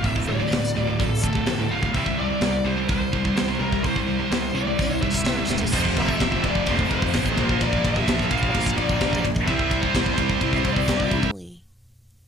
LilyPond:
<<
  \new Staff \with { instrumentName = "Lead electric guitar" } { \time 4/4 \key c \mixolydian \tempo 4 = 127 e''8 d''4. a'8 a'4 f''8 | e''8 d''4 c''8 c''4. bes'8 | c''4. d''4 e''4 r8 | c''8 e''4 d''8 c''8 c''4. |
d''8 e''4 f''4 d''4 r8 | e''8. c''8. c''4~ c''16 d''8. e''8 | }
  \new Staff \with { instrumentName = "Distorted electric guitar" } { \clef bass \time 4/4 \key c \mixolydian r1 | r1 | r1 | <f, c f>4. <f, c f>2 <bes, f bes>8~ |
<bes, f bes>4 <bes, f bes>2~ <bes, f bes>8 r8 | <c g c'>4. <c g c'>2~ <c g c'>8 | }
  \new Staff \with { instrumentName = "Distorted electric guitar" } { \clef bass \time 4/4 \key c \mixolydian <d, a,>16 <d, a,>16 <d, a,>16 <d, a,>16 <d, a,>8 <d, a,>16 <d, a,>16 <d, a,>8 <d, a,>16 <d, a,>16 <d, a,>16 <d, a,>16 <d, a,>16 <d, a,>16 | <c g c'>16 <c g>16 <c g>16 <c g>16 <c g>8 <c g>16 <c g>16 <c g>8 <c g>16 <c g>16 <c g>16 <c g>16 <c g>16 <c g>16 | <c g>16 <c g>16 <c g>16 <c g>16 <c g>8 <c g>16 <c g>16 <c g>8 <c g>16 <c g>16 <c g>16 <c g>16 <c g>16 <c g>16 | <f, c f>2.~ <f, c f>8 <bes, f bes>8~ |
<bes, f bes>2.~ <bes, f bes>8 r8 | <c g c'>1 | }
  \new Staff \with { instrumentName = "Distorted electric guitar" } { \clef bass \time 4/4 \key c \mixolydian <d, a,>16 <d, a,>16 <d, a,>16 <d, a,>16 <d, a,>8 <d, a,>16 <d, a,>16 <d, a,>8 <d, a,>16 <d, a,>16 <d, a,>16 <d, a,>16 <d, a,>16 <d, a,>16 | <c g c'>16 <c g>16 <c g>16 <c g>16 <c g>8 <c g>16 <c g>16 <c g>8 <c g>16 <c g>16 <c g>16 <c g>16 <c g>16 <c g>16 | <c g>16 <c g>16 <c g>16 <c g>16 <c g>8 <c g>16 <c g>16 <c g>8 <c g>16 <c g>16 <c g>16 <c g>16 <c g>16 <c g>16 | <f, c f>2 <f, c f>4. <bes, f bes>8~ |
<bes, f bes>4. <bes, f bes>2 r8 | <c g c'>2 <c g c'>2 | }
  \new Staff \with { instrumentName = "Picked electric bass" } { \clef bass \time 4/4 \key c \mixolydian d,,4 d,,8 d,,8 d,,8 d,,8 d,,8 d,,8 | c,4 c,8 c,8 c,8 c,8 c,8 c,8 | c,4 c,8 c,8 c,8 c,8 c,8 e,,8 | f,,4 f,,8 f,,8 f,,8 f,,8 a,,8 bes,,8 |
bes,,8 bes,,8 bes,,8 bes,,8 bes,,8 bes,,8 bes,,8 bes,,8 | c,4 c,8 c,8 c,8 c,8 c,8 c,8 | }
  \new DrumStaff \with { instrumentName = "Drums" } \drummode { \time 4/4 <hho bd>16 bd8. <hho sn>4 <hho bd>8 bd16 bd16 <hho sn>8. bd16 | <hho bd>16 bd8. <hho sn>4 <hho bd>8 bd16 bd16 <hho sn>8. bd16 | <hho bd>16 bd8. <hho sn>4 <hho bd>8 bd16 bd16 <hho sn>8 sn16 tomfh16 | <cymc bd>16 bd16 <bd cymr>16 bd16 <bd cymr sn>16 bd16 <bd cymr>16 bd16 <bd cymr>16 bd16 <bd cymr>16 bd16 <bd cymr sn>16 bd16 <bd cymr>16 bd16 |
<bd cymr>16 bd16 <bd cymr>16 bd16 <bd cymr sn>16 bd16 <bd cymr>16 bd16 <bd cymr>16 bd16 <bd cymr>16 bd16 <bd cymr sn>16 bd16 <bd cymr>16 bd16 | <bd cymr>16 bd16 <bd cymr>16 bd16 <bd cymr sn>16 bd16 <bd cymr>16 bd16 <bd cymr>16 bd16 <bd cymr>16 bd16 <bd cymr sn>16 bd16 <bd cymr>16 bd16 | }
>>